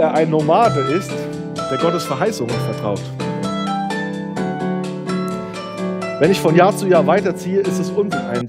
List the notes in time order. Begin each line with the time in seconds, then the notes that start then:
Already playing: D2 G2 F3 B3 D4
0.16 cross-stick, closed hi-hat
0.39 G1 E3 A3 D4, kick, closed hi-hat
0.62 C2 C3 E5, kick, closed hi-hat
0.85 C2 D5, closed hi-hat
1.09 E3 A3 D4, cross-stick, closed hi-hat
1.32 G2, kick, closed hi-hat
1.56 G2 E5, kick, closed hi-hat
1.79 E3 A3 D4, cross-stick, closed hi-hat
2.03 C5, closed hi-hat
2.26 kick, closed hi-hat
2.49 C2 C3 E3 A3 D4 D5, kick, cross-stick, closed hi-hat
2.73 C2, closed hi-hat
2.96 closed hi-hat
3.19 G2 E3 A3 D4, kick, cross-stick, closed hi-hat
3.42 G2 E5, kick, closed hi-hat
3.67 G5, closed hi-hat
3.89 E3 A3 D4 A5, cross-stick, closed hi-hat
4.13 kick, closed hi-hat
4.36 D2 D3 F#3 C4 E4 F#5, kick, closed hi-hat
4.60 D2 F#3 C4 E4, closed hi-hat
4.84 cross-stick, closed hi-hat
5.06 A1 F#3 C4 E4 E5, kick, closed hi-hat
5.30 A1 A2, kick, closed hi-hat
5.54 D5, cross-stick, closed hi-hat
5.77 F#3 C4 E4, closed hi-hat
6.01 E5, kick, closed hi-hat
6.24 D2 D3, kick, cross-stick, closed hi-hat
6.47 D2 F#3 C4 E4, closed hi-hat
6.71 closed hi-hat
6.93 A1 F#3 C4 E4, kick, cross-stick, closed hi-hat
7.17 A1 A2, kick, closed hi-hat
7.41 closed hi-hat
7.64 F#3 C4 E4, cross-stick, closed hi-hat
7.88 kick, closed hi-hat
8.11 G1 G2 F3 C4 D4 F5, kick, closed hi-hat
8.34 G1 F3 C4 D4 E5, closed hi-hat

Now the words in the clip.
er ein Nomade ist, der Gottes Verheißungen vertraut. Wenn ich von Jahr zu Jahr weiterziehe, ist es Unsinn, einen